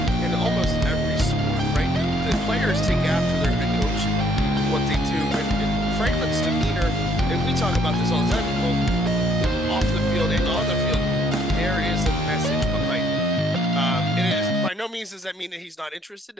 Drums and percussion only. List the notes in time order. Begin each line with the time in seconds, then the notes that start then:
0.07 kick, open hi-hat
0.64 kick
0.82 kick, open hi-hat
1.20 kick
1.56 open hi-hat
1.76 kick
2.31 kick, snare, open hi-hat
2.88 kick
3.06 open hi-hat
3.44 kick
3.82 kick, crash
4.38 kick
4.57 open hi-hat
4.94 kick
5.32 snare, open hi-hat
5.51 kick
6.07 kick, open hi-hat
6.63 kick
6.82 kick, open hi-hat
7.19 kick
7.57 open hi-hat
7.75 kick
8.32 kick, snare, open hi-hat
8.88 kick, snare
9.06 open hi-hat
9.44 kick
9.81 kick, open hi-hat
10.38 kick
10.56 open hi-hat
10.94 kick
11.31 snare, open hi-hat
11.50 kick
12.06 kick, open hi-hat
12.62 kick